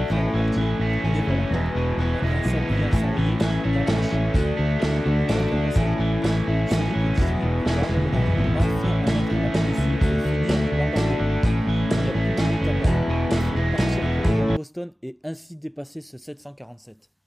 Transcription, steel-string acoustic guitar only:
Already playing: D4 F#4
0.10 A2 E3 A3 C#4 E4
0.58 E3 A3 C#4 E4
1.05 E3 A3 C#4 E4
1.28 A3 C#4 E4
1.52 E2 B2 E3 G#3 B3 E4
1.99 E3 G#3 B3 E4
2.23 E3 G#3 B3 E4
2.45 E3 G#3 B3 E4
2.91 A2 E3 A3 C#4 E4
3.39 E3 A3 C#4 E4
3.64 A3 C#4 E4
3.86 E3 A3 C#4 E4
4.11 A3 C#4 E4
4.34 D3 A3 D4 F#4
4.79 D3 A3 D4 F#4
5.06 A3 D4 F#4
5.29 D3 A3 D4 F#4
5.52 A3 D4 F#4
5.74 A2 E3 A3 C#4 E4
6.22 E3 A3 C#4 E4
6.48 A3 C#4 E4
6.71 E3 A3 C#4 E4
7.19 E2 B2 E3 G#3 B3 E4
7.67 E3 G#3 B3 E4
7.90 E3 G#3 B3 E4
8.13 E3 G#3 B3 E4
8.37 E3 G#3 B3 E4
8.62 A2 E3 A3 C#4 E4
9.09 E3 A3 C#4 E4
9.32 C#4 E4
9.36 A3
9.54 E3 A3 C#4 E4
9.77 A3 C#4 E4
10.01 D3 A3 D4 F#4
10.49 D3 A3 D4 F#4
10.95 D3 A3 D4 F#4
11.44 A2 E3 A3 C#4 E4
11.92 E3 A3 C#4 E4
12.14 A3 C#4 E4
12.38 E3 A3 C#4 E4
12.86 E2 B2 E3 G#3 B3 E4
13.33 E3 G#3 B3 E4
13.57 E3 G#3 B3 E4
13.79 E3 G#3 B3 E4
14.02 E3 G#3 B3 E4
14.26 A2 E3 A3 C#4 E4

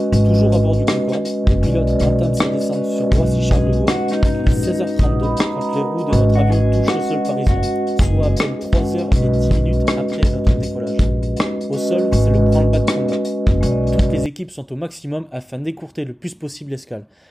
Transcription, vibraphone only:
Already playing: G#3 C#4 F#4 B4 D#5
0.12 G#3 C#4 F#4 B4 D#5
1.61 G#3 C#4 F#4 B4
1.65 D5
1.72 D#5
2.73 G#3 C#4 F#4 B4
2.77 D#5
3.11 G#3 C#4 F#4 B4 D#5
5.00 F#5 D#6
5.22 D#5 B5
5.38 A#5
5.76 A#4 F#5
5.97 F#4 D#5
6.09 G#3 C#4 F#4 B4 D#5
8.74 G#3 C#4 F#4 B4 F#5
9.12 G#3 C#4 F#4 B4 D#5
11.73 G#3 C#4 F#4 B4
11.77 D#5
12.12 G#3 C#4 F#4 B4 D#5
13.61 G#3 C#4 F#4 B4 D5
13.71 D#5

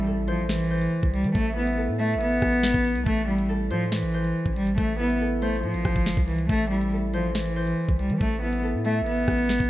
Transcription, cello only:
0.28 F3
0.49 E3
1.13 G3
1.35 A3
1.56 B3
1.99 A3
2.21 B3
3.06 A3
3.28 G3
3.70 F3
3.92 E3
4.56 G3
4.77 A3
4.99 B3
5.42 A3
5.63 F3
6.27 E3
6.49 A3
6.70 G3
7.14 F3
7.35 E3
7.99 G3
8.20 A3
8.42 B3
8.85 A3
9.07 B3

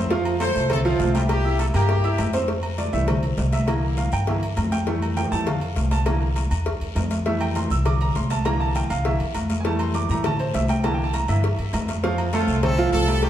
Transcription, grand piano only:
0.10 F3 F4 F5
0.40 A3 A4 A5
0.70 C4 C5 C6
0.85 F3 F4 F5
1.15 G3 G4 G5
1.45 E4 E5 E6
1.74 A#3 A#4 A#5
2.04 E4 E5 E6
2.34 C4 C5 C6
2.78 D5
2.92 E3 G3 A3 E5
3.08 C5
3.53 E5
3.67 D3 E3 A#3
3.97 F5
4.13 G5
4.27 D3 E3 A#3 E5
4.72 G5
4.86 E3 G3 A3
5.17 G5
5.32 E3 G3 A3 A5
5.46 F5
5.91 A5
6.06 D3 E3 A#3
7.26 E3 G3 A3 E5
7.41 G5
7.56 C6
7.71 E6
7.86 D6
8.01 A#5
8.16 C6
8.30 A5
8.45 D3 E3 A#3 A#5
8.60 A5
8.76 G5
8.90 F5
9.05 D3 E3 A#3 E5
9.60 E3 G#5
9.65 G3 A3 A5
9.80 C6
9.95 D6
10.10 E3 G3 A3 A#5
10.26 A5
10.40 C5
10.55 E5
10.70 G5
10.84 D3 E3 A#3 A5
10.94 G5
11.04 A5
11.14 A#5
11.29 D3 E3 A#3 E5
12.03 F3 F4 F5
12.33 A3 A4 A5
12.63 C4 C5 C6
12.78 F3 F4 F5
13.08 G3 G4 G5

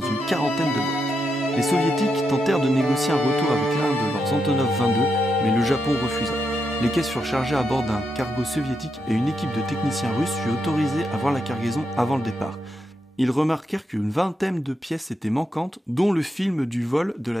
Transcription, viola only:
Already playing: F4
0.21 E4
1.51 A4
2.82 A4
4.18 A#4
5.62 A#4
7.21 F#4
8.98 A#4

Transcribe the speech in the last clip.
une quarantaine de boîtes. Les soviétiques tentèrent de négocier un retour avec l'un de leurs Antonov 22, mais le Japon refusa. Les caisses furent chargées à bord d'un cargo soviétique et une équipe de techniciens russes fut autorisée à voir la cargaison avant le départ. Ils remarquèrent qu'une vingtaine de pièces étaient manquantes, dont le film du vol de la